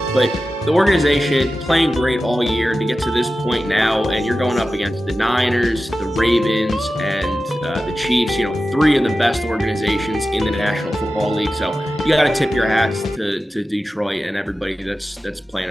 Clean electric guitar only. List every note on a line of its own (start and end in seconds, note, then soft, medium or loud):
0.00 0.83 C#5 loud
1.70 1.95 G4 loud
1.96 2.49 B4 loud
2.49 3.01 A4 medium
3.02 3.81 A4 loud
3.82 5.92 G4 loud
5.93 6.16 A4 loud
6.18 6.72 C5 loud
6.73 7.20 D5 loud
7.24 7.50 C5 loud
7.51 7.77 B4 loud
7.77 8.03 A4 medium
8.04 8.29 A4 loud
8.29 8.81 G4 loud
8.82 9.07 G4 medium
9.09 9.35 G4 medium
9.35 9.59 F4 medium
9.60 9.87 G4 medium
9.88 10.15 A4 loud
10.15 10.41 G4 loud
10.42 10.94 B4 loud
10.94 11.46 A4 medium
11.47 11.96 A4 medium
12.00 12.24 A4 medium
12.27 13.17 G4 loud